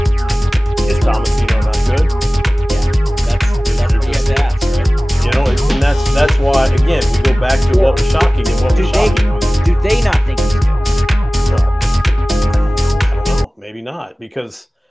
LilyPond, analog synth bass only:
\new Staff \with { instrumentName = "Analog synth bass" } { \clef bass \time 4/4 \key f \minor \tempo 4 = 125 r8 f,,8 r8 f,,8 r8 f,,8 r8 f,,8 | r8 f,,8 r8 f,,8 r8 f,,8 r8 f,,8 | r8 f,,8 r8 f,,8 r8 f,,8 r8 f,,8 | r8 f,,8 r8 f,,8 r8 f,,8 r8 f,,8 |
r8 f,,8 r8 f,,8 r8 f,,8 r8 f,,8 | r8 f,,8 r8 f,,8 r8 f,,8 r8 f,,8 | r8 f,,8 r8 f,,8 r8 f,,8 r8 f,,8 | }